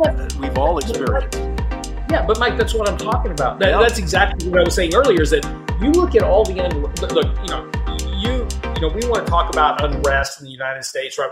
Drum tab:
HH |--x---xx--x---x-|--x---xx--x---x-|--x---xx--x---x-|--x---xx--x---x-|
SD |----r-------r---|----r-------r---|----r-------r---|----r-------r---|
BD |o---o---o---o---|o---o---o---o---|o---o---o---o---|o---o---o---o---|

HH |--x---xx--x---x-|
SD |----r-------r---|
BD |o---o---o---o---|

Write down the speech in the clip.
we've all experienced yeah, but Mike, that's what I'm talking about. That, yeah. That's exactly what I was saying earlier. Is that you look at all the un- look, you know, you you know, we want to talk about unrest in the United States, right?